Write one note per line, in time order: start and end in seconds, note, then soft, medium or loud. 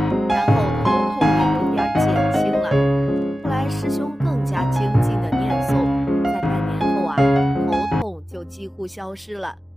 0.00 0.27 F#5 medium
0.00 0.27 A#5 loud
0.11 0.31 F#3 medium
0.11 0.32 G#3 medium
0.11 0.32 C4 medium
0.30 0.82 F5 medium
0.30 0.82 G#5 loud
0.48 0.80 D#1 medium
0.48 0.80 D#2 medium
0.85 1.06 F#3 medium
0.85 1.06 G#3 medium
0.85 1.06 C4 medium
0.85 1.20 G#5 medium
0.85 1.20 C6 loud
1.21 1.53 G#1 medium
1.21 1.53 G#2 loud
1.21 1.40 F5 medium
1.21 1.40 G#5 loud
1.39 1.75 F#5 medium
1.39 1.70 A#5 loud
1.59 1.79 F3 medium
1.59 1.79 G#3 medium
1.59 1.80 C#4 medium
1.78 1.96 F5 medium
1.78 1.96 G#5 medium
1.95 2.27 G#1 medium
1.95 2.27 G#2 medium
1.95 2.14 D#5 medium
1.95 2.14 F#5 medium
2.16 2.33 C#5 medium
2.16 2.34 F5 loud
2.34 2.54 D#3 medium
2.34 2.54 G#3 soft
2.34 2.55 C4 medium
2.34 2.52 D#5 medium
2.34 2.52 F#5 medium
2.53 2.71 C5 medium
2.53 2.71 D#5 medium
2.71 3.03 C#2 medium
2.71 3.03 C#3 medium
2.71 4.92 G#4 medium
2.71 4.91 C#5 medium
3.08 3.28 F3 soft
3.08 3.28 G#3 soft
3.08 3.29 C#4 medium
3.45 3.77 G#1 medium
3.45 3.77 G#2 medium
3.82 4.03 F3 soft
3.82 4.03 G#3 soft
3.82 4.04 C#4 medium
4.20 4.52 C#2 medium
4.20 4.52 C#3 medium
4.57 4.85 C2 medium
4.57 4.85 C3 medium
4.57 4.76 A#5 medium
4.76 5.30 G#5 medium
4.94 5.23 A#1 medium
4.94 5.23 A#2 medium
5.32 5.60 C2 medium
5.32 5.60 C3 medium
5.32 5.51 F#5 medium
5.50 6.21 C#5 medium
5.50 6.22 F5 medium
5.50 6.21 G#5 medium
5.68 6.01 C#2 medium
5.68 6.01 C#3 medium
6.07 6.27 F3 medium
6.07 6.27 G#3 medium
6.07 6.28 C#4 medium
6.25 6.69 F5 medium
6.43 6.75 G#1 medium
6.43 6.75 G#2 medium
6.81 7.01 F3 medium
6.81 7.01 G#3 medium
6.81 7.02 C#4 medium
6.81 7.10 G#5 medium
7.17 7.49 C#2 medium
7.17 7.49 C#3 loud
7.17 7.36 G#4 medium
7.17 7.36 C#5 medium
7.17 7.36 F5 loud
7.36 7.71 F#5 medium
7.55 7.75 F3 medium
7.55 7.76 G#3 medium
7.55 7.76 C#4 medium
7.72 8.02 G#5 loud
7.91 8.02 G#1 medium
7.91 8.02 G#2 medium